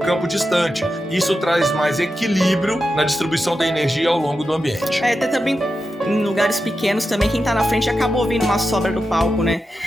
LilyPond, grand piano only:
\new Staff \with { instrumentName = "Grand piano" } { \time 6/8 \key fis \minor \tempo 4. = 50 e''8 e''8 d''8 cis''8 d''4 | cis''8 gis''4 e''4 r8 | cis''8 e''8 d''8 cis''8 d''4 | cis''8 gis''4 fis''4 r8 | }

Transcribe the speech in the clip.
campo distante. Isso traz mais equilíbrio na distribuição da energia ao longo do ambiente. É, até também em lugares pequenos também, quem tá na frente acaba ouvindo uma sobra do palco, né?